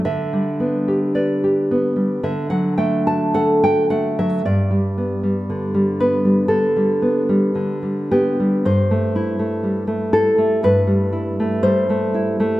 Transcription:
\new Staff \with { instrumentName = "Nylon-string guitar" } { \time 4/4 \key g \major \tempo 4 = 58 << { e''4 d''4 e''16 fis''16 g''16 a''16 fis''16 g''16 fis''16 e''16 | d''4. b'8 a'4. g'8 | c''4. a'8 b'4 c''4 | } \\ { d16 g16 b16 g'16 b'16 g'16 b16 g16 d16 fis16 a16 fis'16 a'16 fis'16 a16 fis16 | g,16 g16 b16 g16 d16 g16 b16 g16 d16 g16 b16 g16 d16 g16 b16 g16 | g,16 a16 e'16 a16 g16 a16 e'16 a16 g,16 g16 e'16 a16 g16 a16 e'16 a16 | } >> }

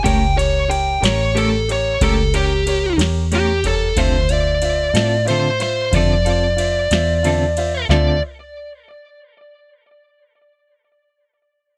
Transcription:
<<
  \new Staff \with { instrumentName = "Lead electric guitar" } { \time 12/8 \key d \minor \tempo 4. = 61 g''8 cis''8 g''8 cis''8 a'8 cis''8 a'8 g'4 r8 g'8 a'8 | c''8 d''4. c''8 c''8 d''2. | d''8 r1 r4. | }
  \new Staff \with { instrumentName = "Upright piano" } { \time 12/8 \key d \minor <g' bes' cis''>8 <g' bes' cis''>8 <g' bes' cis''>8 <g' bes' cis''>8 <g' bes' cis''>8 <g' bes' cis''>8 <g' bes' cis''>8 <g' bes' cis''>8 <g' bes' cis''>8 <g' bes' cis''>8 <g' bes' cis''>8 <g' bes' cis''>8 | <f' c'' e''>8 <f' c'' e''>8 <f' c'' e''>8 <f' c'' e''>8 <f' c'' e''>8 <f' c'' e''>8 <f' c'' e''>8 <f' c'' f''>8 <f' c'' e''>8 <f' c'' e''>8 <f' c'' e'' a''>8 <f' c'' e'' f''>8 | <f' c'' e''>8 r1 r4. | }
  \new Staff \with { instrumentName = "Clean electric guitar" } { \time 12/8 \key d \minor <a cis' g' bes'>8 r4 <cis' g' bes'>8 <a cis' g' bes'>8 r8 <a cis' g' bes'>8 <cis' g' bes'>8 r4 <a cis' g' bes'>8 r8 | <d c' f' a'>8 r4 <c' f' a'>8 <d c' f' a'>8 r8 <d c' f' a'>8 <c' f' a'>8 r4 <d c' f' a'>8 r8 | <d c' f' a'>8 r1 r4. | }
  \new Staff \with { instrumentName = "Fingered electric bass" } { \clef bass \time 12/8 \key d \minor cis,4. a,,4. cis,4. e,4. | d,4. a,4. f,4. e,4. | d,8 r1 r4. | }
  \new DrumStaff \with { instrumentName = "Drums" } \drummode { \time 12/8 <bd cymr>8 cymr8 cymr8 <cymr sn>8 cymr8 cymr8 <bd cymr>8 cymr8 cymr8 <cymr sn>8 cymr8 <bd cymr sn>8 | <bd cymr>8 cymr8 cymr8 <cymr sn>8 cymr8 <cymr sn>8 <bd cymr>8 cymr8 cymr8 <cymr sn>8 cymr8 cymr8 | <sn tomfh>4. r4. r4. r4. | }
>>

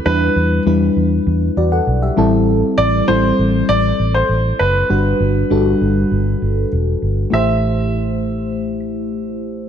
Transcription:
<<
  \new Staff \with { instrumentName = "Grand piano" } { \time 4/4 \key a \dorian \tempo 4 = 99 b'4 r2. | r8 d''8 c''4 d''8. c''8. b'8~ | b'2. r4 | e''1 | }
  \new Staff \with { instrumentName = "FM electric piano" } { \time 4/4 \key a \dorian << { r2 r8 <fis' d''>16 <a' fis''>8 <g' e''>8 r16 | r1 | r1 | r1 | } \\ { <g d' e' b'>4 <g d' e' b'>4. r4 <g c' e' a'>8~ | <g c' e' a'>8. r16 <g c' e' a'>4. r4. | <g d' fis' b'>4 <g d' fis' a'>4. r4. | <a e' g' c''>1 | } >> }
  \new Staff \with { instrumentName = "Fingered electric bass" } { \clef bass \time 4/4 \key a \dorian e,8 e,8 e,8 e,8 e,8 e,8 b,,8 a,,8~ | a,,8 a,,8 a,,8 a,,8 a,,8 a,,8 a,,8 fis,,8 | g,,8 g,,8 g,,8 g,,8 g,,8 g,,8 e,,8 g,,8 | a,,1 | }
>>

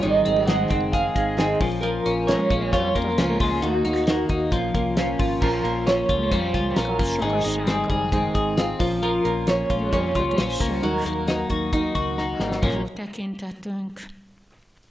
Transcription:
<<
  \new Staff \with { instrumentName = "Clean electric guitar" } { \time 4/4 \key bes \minor \tempo 4 = 133 ees''4 ges''4 f''4 aes'4 | bes'4 des''4 des''8 bes'8 bes'8 aes'8 | ges'2 f'4 f'4 | bes'4 des''4 c''4 bes'4 |
aes'4 aes'8 aes'4. f'4 | bes'4 des''4 des''4 c''4 | bes'2. r4 | r1 | }
  \new Staff \with { instrumentName = "Clean electric guitar" } { \time 4/4 \key bes \minor ees8 c'8 aes8 c'8 aes'8 aes8 c'8 f8 | f8 des'8 bes8 des'8 f'8 bes8 des'8 f'8 | ees8 ees'8 bes8 ees'8 f8 bes8 des'8 f'8 | <f f'>8 bes8 des'8 f'8 des'8 f'8 des'8 bes8 |
<ees aes'>8 aes8 c'8 aes'8 c'8 aes'8 c'8 f8 | <f f'>8 bes8 des'8 f'8 des'8 f'8 des'8 bes8 | <ges ges'>8 bes8 ees'8 ges'8 ees'8 ges'8 ees'8 bes8 | <f bes des'>8 r2. r8 | }
  \new Staff \with { instrumentName = "Steel-string acoustic guitar" } { \time 4/4 \key bes \minor <aes, ees aes c' ees' aes'>8 <aes c' ees' aes'>8 <aes, ees aes c' ees' aes'>8 <aes c' ees' aes'>8 <aes c' ees' aes'>8 <aes c' ees' aes'>8 <aes, ees aes c' ees' aes'>8 <bes, f bes des' f'>8~ | <bes, f bes des' f'>8 <bes des' f'>8 <bes, f bes des' f'>8 <bes des' f'>8 <f bes des' f'>8 <bes des' f'>8 <bes, f bes des' f'>4 | <ees bes ees' ges'>8 <bes ees' ges'>8 <ees bes ees' ges'>8 <bes ees' ges'>8 <f bes des' f'>8 <bes des' f'>8 <bes, f bes des' f'>4 | <bes, f bes des' f'>8 <bes des' f'>8 <f bes des' f'>4 <bes, f bes des' f'>4 <f bes des' f'>8 <bes des' f'>8 |
<aes, ees aes c' ees' aes'>8 <aes c' ees' aes'>8 <aes c' ees' aes'>8 <aes c' ees' aes'>8 <aes, ees aes c' ees' aes'>4 <aes c' ees' aes'>8 <bes, f des' f' bes'>8~ | <bes, f des' f' bes'>8 <des' f' bes'>8 <f des' f' bes'>4 <bes, f des' f' bes'>4 <f des' f' bes'>8 <des' f' bes'>8 | <ees ees' ges' bes'>8 <ees' ges' bes'>8 <ees ees' ges' bes'>8 <ees' ges' bes'>8 <ees ees' ges' bes'>4 <ees ees' ges' bes'>8 <ees' ges' bes'>8 | <bes, bes des' f' bes'>8 r2. r8 | }
  \new Staff \with { instrumentName = "Fingered electric bass" } { \clef bass \time 4/4 \key bes \minor aes,,8 aes,,4 ges,,4 aes,,4 bes,,8~ | bes,,8 bes,,8. r16 bes,,8 f,8 f,8 des,8 des,8 | ees,8 ees,4 ees,8 bes,,8 c,4 aes,,8 | bes,,8 bes,,4 des,8 f,8 des,8 bes,,8 ges,,8 |
aes,,8 aes,,4 ges,,4 aes,,4 bes,,8~ | bes,,8 bes,,4 bes,,8 f,8 des,8 bes,,8 des,8 | ees,8 ees,4 ees,4 des,4 aes,,8 | bes,,8 r2. r8 | }
  \new DrumStaff \with { instrumentName = "Drums" } \drummode { \time 4/4 hh8 hh8 <hh sn>8 <hh bd>8 <hh bd>8 <hh bd>8 <hh sn>8 <hho bd>8 | hh8 hh8 <hh sn>8 <hh bd>8 <hh bd sn>8 <hh bd>8 <hh sn>8 <hho bd>8 | hh8 hh8 <hh sn>8 <hh bd>8 <hh bd>8 <hh bd>8 <hh sn>8 <hho bd>8 | <cymc bd>8 hh8 <hh sn>8 <hh bd>8 <hh bd sn>8 <hh bd>8 <hh sn>8 <hho bd>8 |
hh8 hh8 <hh sn>8 <hh bd>8 <hh bd>8 <hh bd>8 <hh sn>8 <hho bd>8 | hh8 hh8 <hh sn>8 <hh bd>8 <hh bd>8 <hh bd>8 <hh sn>8 <hho bd>8 | hh8 hh8 <hh sn>8 <hh bd>8 <hh bd>8 <hh bd>8 sn8 sn16 sn16 | <cymc bd tomfh>4 r4 r4 r4 | }
>>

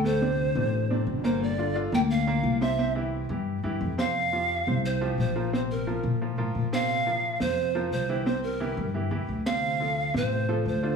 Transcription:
<<
  \new Staff \with { instrumentName = "Pan flute" } { \time 4/4 \key f \major \tempo 4 = 175 c''2. r8 c''8 | d''4 r8 g''8 f''4. e''8~ | e''8 r2. f''8~ | f''2 c''4 c''4 |
c''8 bes'4. r4. f''8~ | f''4. c''4. c''4 | c''8 bes'4. r4. f''8~ | f''4. c''4. c''4 | }
  \new Staff \with { instrumentName = "Grand piano" } { \time 4/4 \key f \major <a, a a'>8 <c c' d'>4 <c c' d'>4 <c c' d'>4 <bes, bes bes'>8~ | <bes, bes bes'>8 <d d' f'>8 <d d' f'>8 <bes, bes bes'>4 <bes, bes bes'>4 <c c' c''>8 | <c c' c''>8 <e e' g'>4 <e e' g'>4 <e e' g'>4 <c c' c''>8 | r8 <f f' g'>4 <c c' c''>4 <f f' g'>4 <f f' bes'>8 |
<c c' c''>4 <f f' bes'>4 <f f' bes'>8 <f f' bes'>4 <c c' c''>8~ | <c c' c''>8 <f f' bes'>4 <c c' c''>4 <f f' bes'>4 <e e' g'>8 | <c c' c''>4 <e e' g'>4 <e e' g'>8 <e e' g'>4 <c c' c''>8~ | <c c' c''>8 <f f' a'>4 <c c' c''>4 <f f' a'>4 <d d' f'>8 | }
  \new Staff \with { instrumentName = "Upright bass" } { \clef bass \time 4/4 \key f \major d,4. a,,4. g,,4~ | g,,4. d,4. c,4~ | c,4. g,4 g,8 f,4~ | f,4. c,4. bes,,4~ |
bes,,4. bes,4 a,8 bes,4~ | bes,4. f,4. c,4~ | c,4. g,4 e,8 d,4~ | d,4. a,,4. d,4 | }
>>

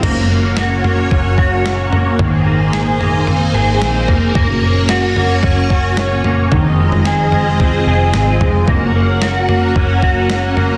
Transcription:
<<
  \new Staff \with { instrumentName = "String machine" } { \time 4/4 \key ges \lydian \tempo 4 = 111 << { <des' ges' des''>1 | <ees' aes' c''>1 | <des' ges' des''>1 | <f' aes' ees''>1 |
<ges' bes' ges''>1 | } \\ { bes1~ | bes1~ | bes1 | c'1 |
des'1 | } >> }
  \new Staff \with { instrumentName = "Clean electric guitar" } { \time 4/4 \key ges \lydian bes8 bes8 ges'8 bes8 des'8 ges'8 des'8 bes8 | ees8 bes8 aes'8 bes8 c'8 aes'8 c'8 bes8 | bes8 bes8 ges'8 bes8 des'8 ges'8 des'8 bes8 | ees8 aes8 aes'8 aes8 c'8 aes'8 c'8 aes8 |
bes8 bes8 ges'8 bes8 des'8 ges'8 des'8 bes8 | }
  \new Staff \with { instrumentName = "Picked electric bass" } { \clef bass \time 4/4 \key ges \lydian ges,,2 ges,,2 | aes,,2~ aes,,8 aes,,8 bes,,8 f,,8 | ges,,2 ges,,2 | f,,2~ f,,8 f,,8 aes,,8 f,,8 |
ges,,2 ges,,2 | }
  \new DrumStaff \with { instrumentName = "Drums" } \drummode { \time 4/4 <cymc bd tomfh>4 sn8 tomfh8 <bd tomfh>8 bd8 sn8 tomfh8 | <bd tomfh>4 sn8 tomfh8 tomfh4 sn8 <bd tomfh>8 | <bd tomfh>4 sn8 tomfh8 <bd tomfh>8 bd8 sn8 tomfh8 | <bd tomfh>8. tomfh16 sn8 tomfh8 <bd tomfh>4 sn8 <bd tomfh>8 |
<bd tomfh>4 sn8 tomfh8 <bd tomfh>8 bd8 sn8 tomfh8 | }
>>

